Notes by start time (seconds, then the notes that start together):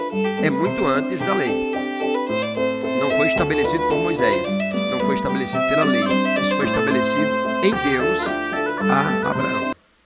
0.00 B4
0.11 G2 A4
0.25 G4
0.37 G3 A3 B3 A4
0.51 B4
0.65 C3 C5
0.94 C4 D4 E4
1.20 C3 G4
1.47 C4 D4 G4 A4
1.73 C4 D4 G4
2.00 C4 D4 G4 A4
2.14 B4
2.28 A2 C5
2.42 D5
2.56 C4 E4 A4 C5
2.83 C4 E4 A4 C5
3.10 C4 E4 A4 E5
3.36 D2 A4
3.52 A4
3.63 D4 E4 F4 B4
3.78 B4
3.90 D4 E4 F4 A4
4.18 D4 E4 F4 B4
4.32 C5
4.45 G2 D5
4.60 E5
4.72 G3 A3 B3 D5
4.99 G3 A3 B3 B4
5.27 G3 A3 B3 G4
5.53 C3 E5
5.81 G3 C4 D4 D5
6.02 C5 E5
6.09 G3 C4 D4 C5
6.25 E5
6.36 G3 C4 D4 D5
6.50 C5
6.61 A2 C5 D5
6.74 A4 D5
6.87 A3 C4 E4 C5 D5
7.18 A3 C4 E4
7.44 A3 C4 E4
7.72 D2 G4
7.99 F3 D4 E4 A4
8.20 F4 B4
8.26 F3 D4 E4 G4
8.51 F3 D4 E4 A4
8.56 A4
8.66 B4
8.78 G2 A4 D5
8.82 A4
8.96 G4
9.04 G3 A3 B3 A4 B4
9.10 A4
9.23 B4
9.32 C3 C5
9.38 C5
9.62 C4 D4 E4